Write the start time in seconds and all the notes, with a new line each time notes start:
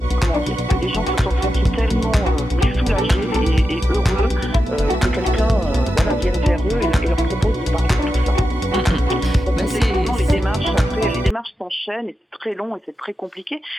Already playing: F#3 D4 B4 C#5 F#5 C#6
0.10 B1, closed hi-hat
0.22 B1, kick, clap, closed hi-hat
0.34 B1 D4, closed hi-hat
0.46 B1, closed hi-hat
0.58 B1, closed hi-hat
0.70 B1 F#3 C#4 D4 F#4, kick, closed hi-hat
0.82 B1, closed hi-hat
0.94 F#1, closed hi-hat
1.06 B1 F#4, closed hi-hat
1.19 B1, kick, clap, closed hi-hat
1.31 B1, closed hi-hat
1.42 B1 F#3 C#4 D4 F#4 B4, closed hi-hat
1.54 B1, closed hi-hat
1.65 B1, kick, closed hi-hat
1.78 B1, closed hi-hat
1.90 B1, closed hi-hat
2.02 B1, closed hi-hat
2.14 B1, kick, clap, closed hi-hat
2.26 B1 F#4, closed hi-hat
2.38 B1, closed hi-hat
2.50 B1, closed hi-hat
2.62 B1 G3 B3 D4 G4 B4 G5 D6, kick, closed hi-hat
2.74 B1, closed hi-hat
2.86 F#1, closed hi-hat
2.98 B1 A4, closed hi-hat
3.10 B1, kick, clap, closed hi-hat
3.22 B1, closed hi-hat
3.34 B1 G3 B3 D4 A4 B4, closed hi-hat
3.46 B1, closed hi-hat
3.58 B1, kick, closed hi-hat
3.70 B1, closed hi-hat
3.82 B1, closed hi-hat
3.94 B1, closed hi-hat
4.06 B1, kick, clap, closed hi-hat
4.18 B1 G4, closed hi-hat
4.30 B1, closed hi-hat
4.42 B1, closed hi-hat
4.54 B1 A3 B3 E4 B4 E5 A5 E6, kick, closed hi-hat
4.66 B1, closed hi-hat
4.78 F#1, closed hi-hat
4.90 B1 F#4, closed hi-hat
5.02 B1, kick, clap, closed hi-hat
5.14 B1, closed hi-hat
5.26 B1 A3 B3 E4 F#4 B4, closed hi-hat
5.38 B1, closed hi-hat
5.50 B1, kick, closed hi-hat
5.62 F#1, closed hi-hat
5.74 B1, closed hi-hat
5.86 F#1, closed hi-hat
5.98 F#1, kick, clap, closed hi-hat
6.10 B1 D4, closed hi-hat
6.22 F#1, closed hi-hat
6.34 B1, closed hi-hat
6.46 B1 F#3 D4 F#5 C#6, kick, closed hi-hat
6.58 B1, closed hi-hat
6.70 F#1, closed hi-hat
6.82 B1 E4, closed hi-hat
6.94 B1, kick, clap, closed hi-hat
7.06 B1, closed hi-hat
7.18 B1 F#3 D4 E4 B4 C#5, closed hi-hat
7.30 B1, closed hi-hat
7.42 B1, kick, closed hi-hat
7.54 B1, closed hi-hat
7.66 B1, closed hi-hat
7.78 B1, closed hi-hat
7.90 B1, kick, clap, closed hi-hat
8.02 B1 D4, closed hi-hat
8.14 B1, closed hi-hat
8.26 B1, closed hi-hat
8.38 B1 F#3 C#4 D4 F#4 B4, kick, closed hi-hat
8.50 B1, closed hi-hat
8.62 F#1, closed hi-hat
8.74 B1 F#4, closed hi-hat
8.86 B1, kick, clap, closed hi-hat
8.98 B1, closed hi-hat
9.10 B1 F#3 C#4 D4 F#4 B4, closed hi-hat
9.22 B1, closed hi-hat
9.34 B1, kick, closed hi-hat
9.46 B1, closed hi-hat
9.58 B1, closed hi-hat
9.70 B1, closed hi-hat
9.82 B1, kick, clap, closed hi-hat
9.94 B1 F#4, closed hi-hat
10.06 B1, closed hi-hat
10.18 B1, closed hi-hat
10.30 B1 G3 B3 D4 B4 G5 D6, kick, closed hi-hat
10.42 B1, closed hi-hat
10.54 F#1, closed hi-hat
10.66 B1 E4, closed hi-hat
10.78 B1, kick, clap, closed hi-hat
10.90 B1, closed hi-hat
11.02 B1 G3 B3 D4 E4 B4, closed hi-hat
11.14 B1, closed hi-hat
11.26 B1, kick, closed hi-hat